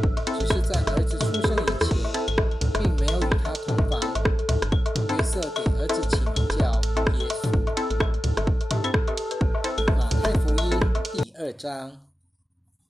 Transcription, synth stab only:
X:1
M:4/4
L:1/16
Q:"Swing 16ths" 1/4=128
K:Am
V:1 name="Synth stab"
z2 [CEA] z12 z | z2 [CEA] z8 [CEA] z4 | z2 [CEA] z8 [CEA] z4 | z2 [CEA] z8 [CEA] z4 |
z2 [CEA] z8 [CEA] z4 | z2 [CEA] z8 [CEA] z4 |]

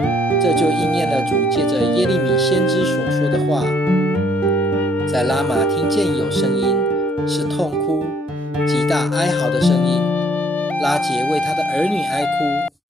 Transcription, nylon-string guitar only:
X:1
M:4/4
L:1/16
Q:1/4=56
K:Gm
V:1 name="Nylon-string guitar"
B,, G D B, D G D B, C, G E C D, ^F D ^F, | G,, G D D, D G D D, G, G D D, D G D D, | [K:Dm] D,4 F,12 |]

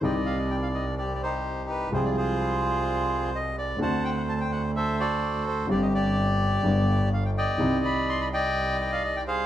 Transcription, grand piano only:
X:1
M:4/4
L:1/8
Q:1/4=127
K:Cm
V:1 name="Grand piano" clef=bass
[C,,C,E,CEG]8 | [C,,C,F,A,Cg]8 | [D,,D,=A,C^F]8 | [G,,,G,,D,G,CG]4 [G,,,G,,D,G,=B,G]4 |
[C,,C,E,G,CE]8 |]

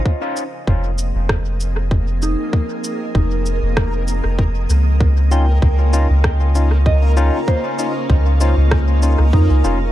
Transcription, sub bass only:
X:1
M:4/4
L:1/16
Q:"Swing 16ths" 1/4=97
K:Fm
V:1 name="Sub bass" clef=bass
z4 F,,,3 F,,,8 z | z4 F,,,3 F,,,4 F,,,3 D,,2- | D,,4 D,,3 D,,8 z | z4 D,,3 D,,4 D,, F,, D,, F,,,2 |]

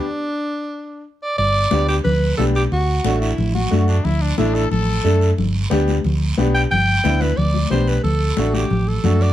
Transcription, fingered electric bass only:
X:1
M:4/4
L:1/8
Q:1/4=180
K:G
V:1 name="Fingered electric bass" clef=bass
z8 | G,,,2 D,,2 D,,2 B,,,2 | D,,2 A,,,2 A,,,2 F,,2 | D,,2 A,,,2 A,,,2 F,,2 |
G,,,2 D,,2 D,,2 B,,,2 | G,,,2 D,,2 D,,2 B,,,2 | D,,2 A,,,2 A,,,2 F,,2 |]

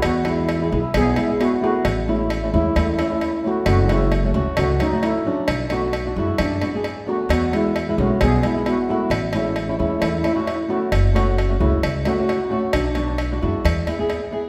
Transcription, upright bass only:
X:1
M:4/4
L:1/16
Q:"Swing 16ths" 1/4=132
K:E
V:1 name="Upright bass" clef=bass
E,,6 B,,, z B,,,2 z6 | A,,,6 E,, z E,,2 z6 | F,,,6 C,, z C,,2 z6 | B,,,6 F,, z F,,2 z6 |
E,,6 B,,, z B,,,2 z6 | A,,,6 E,, z E,,2 z6 | F,,,6 C,, z C,,2 z6 | B,,,6 F,, z E,,2 z6 |]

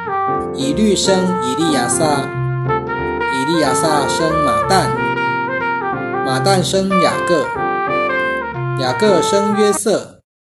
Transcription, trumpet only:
X:1
M:3/4
L:1/8
Q:"Swing" 1/4=184
K:Eblyd
V:1 name="Trumpet"
G2 z4 | B A2 G G F- | F4 A B- | B B2 c A G |
B c d2 A A | B B2 c B G | F G2 z3 | d c2 B G2 |
d c2 B F2 | B A3 G E |]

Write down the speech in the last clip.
以律生以利亚撒，以利亚撒生马旦。马旦生雅各，雅各生约瑟，